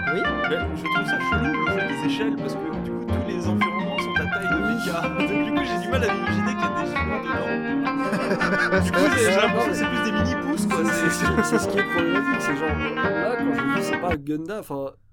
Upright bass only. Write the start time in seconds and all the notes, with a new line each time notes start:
0.07 muted upright bass stroke
0.25 C2
0.43 muted upright bass stroke
0.61 D#2
0.79 muted upright bass stroke
0.97 D2
1.14 C2
1.31 D#2
1.50 muted upright bass stroke
1.68 A#2
1.86 muted upright bass stroke
2.02 C3
2.38 C3
2.56 C2
2.74 A#1
2.91 muted upright bass stroke
3.08 F2
3.26 muted upright bass stroke
3.43 G#2
3.61 muted upright bass stroke
3.79 G2
3.97 G1
4.15 F1
4.32 muted upright bass stroke
4.50 C2
4.85 D2
5.03 D#2
5.21 D2
5.38 A1
5.57 A#1
5.74 muted upright bass stroke
5.91 F2
6.09 muted upright bass stroke
6.27 G#2
6.44 muted upright bass stroke
6.62 G2
6.80 F2
6.97 D#2
7.15 muted upright bass stroke
7.33 A#2
7.51 muted upright bass stroke
7.69 C3
7.86 C#3
8.04 C3
8.22 A1
8.40 A#1
8.58 muted upright bass stroke
8.76 F2
8.94 muted upright bass stroke
9.12 G#2
9.30 muted upright bass stroke
9.47 G2
9.65 F2
9.83 A#1
10.01 muted upright bass stroke
10.18 F2
10.36 muted upright bass stroke
10.53 G2
10.71 G#2
10.89 G2
11.07 D2
11.25 D#2
11.43 muted upright bass stroke
11.61 A#2
11.79 muted upright bass stroke
11.96 C#3
12.15 muted upright bass stroke
12.32 C3
12.49 A#2
12.68 D#2
12.86 muted upright bass stroke
13.03 A#2
13.20 muted upright bass stroke
13.38 C3
13.56 C#3
13.73 C3
13.92 G#2
14.09 D#2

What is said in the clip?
Oui Ben, je trouve ça chelou le jeu des échelles parce que du coup tous les environnements sont à taille de Oui. mecha. Donc du coup j'ai du mal à m'imaginer qu'il y a des humains dedans. du coup j'ai l'impression mais- que c'est plus des mini pousses quoi. C'est ce, qui est- c'est ce qui est problématique. C'est genre, euh, là, quand je l'ai vu, c'est pas Gundam, enfin,